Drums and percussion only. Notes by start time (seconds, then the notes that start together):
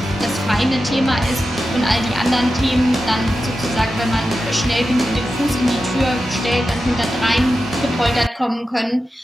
0.03 open hi-hat
0.11 kick
0.20 snare, open hi-hat
0.37 open hi-hat
0.53 kick, snare
0.88 mid tom
1.06 floor tom
1.22 kick, crash
1.39 kick
1.57 snare, open hi-hat
1.91 kick, open hi-hat
2.25 snare, open hi-hat
2.59 kick, open hi-hat
2.76 kick
2.93 snare, open hi-hat
3.28 kick, open hi-hat
3.62 snare, open hi-hat
3.79 kick
3.97 open hi-hat
4.13 kick
4.30 snare, open hi-hat
4.64 kick, open hi-hat
4.99 snare, open hi-hat
5.15 kick
5.33 open hi-hat
5.49 kick
5.67 snare, open hi-hat
6.00 kick, open hi-hat
6.35 snare
6.52 floor tom
6.69 kick, splash, crash
6.86 kick
7.03 snare, open hi-hat
7.38 kick, open hi-hat
7.72 snare, open hi-hat
8.06 kick, open hi-hat
8.23 kick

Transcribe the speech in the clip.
das feine Thema ist und all die anderen Themen dann sozusagen, wenn man äh, schnell genug den Fuß in die Tür stellt, dann hinterdrein gepoltert kommen können,